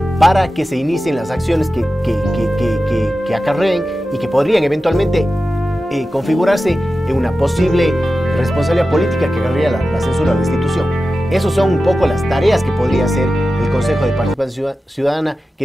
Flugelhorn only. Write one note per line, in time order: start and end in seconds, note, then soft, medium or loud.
0.00 0.59 G4 medium
0.93 1.77 A4 medium
1.81 3.61 C5 medium
3.60 4.03 D5 medium
4.04 4.45 C5 medium
4.49 4.65 A#4 medium
4.94 6.22 F4 medium
6.29 7.19 A4 medium
7.18 7.63 A#4 medium
7.62 8.53 C5 loud
8.51 8.93 E5 loud
8.95 9.35 C5 loud
9.39 9.85 C5 medium
9.83 10.30 A#4 medium
10.28 11.33 A4 medium
11.61 12.44 G4 medium
12.43 12.52 A#4 medium
12.50 12.96 A4 loud
12.94 13.81 A#4 medium
13.83 14.29 D5 loud
14.27 14.34 A#4 loud